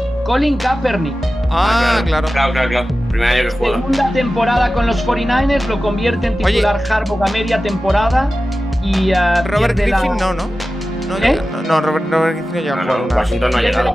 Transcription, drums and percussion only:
0.61 clap
1.23 kick
1.44 kick
2.06 kick
2.27 clap
2.90 kick
3.10 kick
3.94 clap
4.56 kick
4.77 kick
5.39 kick
5.61 clap
6.23 kick
6.44 kick, closed hi-hat
6.85 closed hi-hat
7.06 closed hi-hat
7.27 clap, closed hi-hat
7.48 closed hi-hat
7.69 closed hi-hat
7.90 kick
8.10 kick, closed hi-hat
8.52 closed hi-hat
8.73 kick, closed hi-hat
8.94 clap, closed hi-hat
9.15 closed hi-hat
9.35 closed hi-hat
9.56 kick
9.77 kick, closed hi-hat
10.19 closed hi-hat
10.39 closed hi-hat
10.61 clap, closed hi-hat
10.81 closed hi-hat
11.02 closed hi-hat
11.23 kick
13.10 kick, closed hi-hat
13.52 closed hi-hat
13.73 closed hi-hat

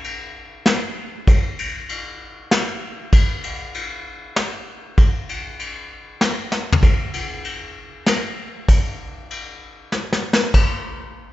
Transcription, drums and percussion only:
0.04 ride
0.66 snare, ride
1.27 kick, ride
1.59 ride
1.89 ride
2.51 snare, ride
3.12 kick, ride
3.43 ride
3.74 ride
4.36 snare, ride
4.98 kick, ride
5.29 ride
5.59 ride
6.21 snare, ride
6.52 snare
6.72 floor tom
6.83 kick, ride
7.13 ride
7.44 ride
8.06 snare, ride
8.69 kick, ride
9.30 ride
9.92 snare
10.13 snare
10.33 snare
10.54 kick, china

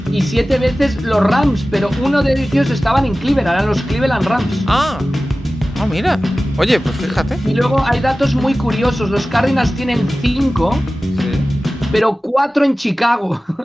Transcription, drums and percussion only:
0.05 closed hi-hat
0.20 closed hi-hat
0.37 kick, closed hi-hat
0.51 snare, closed hi-hat
0.67 kick, snare, closed hi-hat
0.82 closed hi-hat
0.99 closed hi-hat
1.13 closed hi-hat
1.30 snare
1.43 kick, closed hi-hat
1.60 closed hi-hat
1.74 snare, closed hi-hat
1.90 snare, closed hi-hat
2.05 closed hi-hat
2.21 kick, closed hi-hat
2.36 open hi-hat
2.52 closed hi-hat
2.66 closed hi-hat
2.82 kick, closed hi-hat
2.97 kick, closed hi-hat
3.14 snare, closed hi-hat
3.28 closed hi-hat
3.45 snare
3.59 closed hi-hat
3.75 snare, closed hi-hat
3.90 kick, closed hi-hat
4.21 snare, closed hi-hat
4.38 snare, closed hi-hat
4.52 closed hi-hat
4.68 kick, closed hi-hat
4.83 closed hi-hat
5.00 closed hi-hat
5.14 snare, closed hi-hat
5.30 kick, closed hi-hat
5.45 closed hi-hat
5.61 kick, snare, closed hi-hat
5.76 snare, closed hi-hat
5.93 closed hi-hat
6.07 closed hi-hat
6.24 snare
6.38 kick, closed hi-hat
6.54 closed hi-hat
6.69 snare, closed hi-hat
6.85 snare, closed hi-hat
6.99 closed hi-hat
7.16 kick, closed hi-hat
7.31 open hi-hat
7.47 closed hi-hat
7.61 closed hi-hat
7.77 kick, snare, closed hi-hat
7.92 kick, snare, closed hi-hat
8.09 snare, closed hi-hat
8.23 closed hi-hat
8.39 snare
8.54 closed hi-hat
8.70 snare, closed hi-hat
8.85 kick, closed hi-hat
9.16 snare, closed hi-hat
9.33 snare, closed hi-hat
9.47 closed hi-hat
9.63 kick, snare, closed hi-hat
9.78 closed hi-hat
9.94 snare, closed hi-hat
10.09 closed hi-hat
10.26 kick, closed hi-hat
10.41 closed hi-hat
10.57 kick, closed hi-hat
10.72 snare, closed hi-hat
10.88 closed hi-hat
11.03 closed hi-hat
11.19 snare
11.33 kick, closed hi-hat
11.50 closed hi-hat
11.65 snare, closed hi-hat
11.81 snare, closed hi-hat
11.96 closed hi-hat

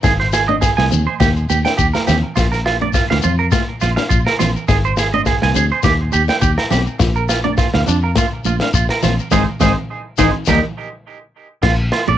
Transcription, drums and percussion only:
0.04 kick, snare, shekere
0.20 snare
0.33 snare, shekere
0.49 high conga
0.62 kick, snare, shekere
0.78 snare, high conga
0.92 high conga, low conga, shekere
1.20 kick, snare, shekere
1.36 shekere
1.50 high conga, shekere
1.66 snare, shekere
1.78 kick, shekere
1.94 snare, high conga, shekere
2.08 snare, low conga, shekere
2.37 kick, snare, shekere
2.52 snare, shekere
2.66 snare
2.82 high conga
2.93 kick, snare, shekere
3.11 snare, high conga
3.22 low conga, shekere
3.52 kick, snare, shekere
3.81 snare, high conga, shekere
3.97 snare, shekere
4.10 kick, shekere
4.27 snare
4.40 snare, low conga, shekere
4.56 shekere
4.69 kick, snare, shekere
4.85 shekere
4.97 snare, shekere
5.14 high conga
5.26 kick, snare, shekere
5.42 snare, high conga
5.55 low conga, shekere
5.83 kick, snare, shekere
6.12 high conga, shekere
6.29 snare, shekere
6.42 kick, shekere
6.58 snare
6.71 snare, low conga, shekere
6.86 shekere
7.00 kick, snare, shekere
7.16 shekere
7.29 snare, shekere
7.45 high conga
7.58 kick, snare, shekere
7.74 snare, high conga
7.87 low conga, shekere
8.15 kick, snare, shekere
8.45 high conga, shekere
8.60 snare, shekere
8.74 kick, shekere
8.89 snare
9.02 snare, low conga, shekere
9.19 shekere
9.31 kick, snare, low conga, shekere
9.60 kick, snare, low conga, shekere
10.18 kick, snare, low conga, shekere
10.46 kick, snare, low conga, shekere
11.63 kick, snare, crash
11.92 snare
12.08 high conga

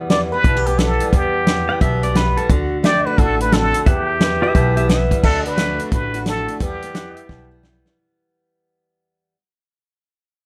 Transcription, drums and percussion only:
0.10 snare, closed hi-hat
0.44 kick, closed hi-hat
0.66 closed hi-hat
0.79 snare, closed hi-hat
1.00 closed hi-hat
1.13 kick, closed hi-hat
1.47 snare, closed hi-hat
1.81 kick, closed hi-hat
2.03 closed hi-hat
2.15 snare, closed hi-hat
2.37 closed hi-hat
2.49 kick, closed hi-hat
2.84 snare, closed hi-hat
3.18 kick, closed hi-hat
3.40 closed hi-hat
3.52 snare, closed hi-hat
3.74 closed hi-hat
3.86 kick, closed hi-hat
4.21 snare, closed hi-hat
4.55 kick, closed hi-hat
4.77 closed hi-hat
4.89 snare, closed hi-hat
5.11 kick, closed hi-hat
5.23 kick, crash
5.45 closed hi-hat
5.58 snare, closed hi-hat
5.79 closed hi-hat
5.92 kick, closed hi-hat
6.14 closed hi-hat
6.26 snare, closed hi-hat
6.48 closed hi-hat
6.60 kick, closed hi-hat
6.82 closed hi-hat
6.95 snare, closed hi-hat
7.17 closed hi-hat
7.29 kick, snare
7.63 snare
7.86 snare

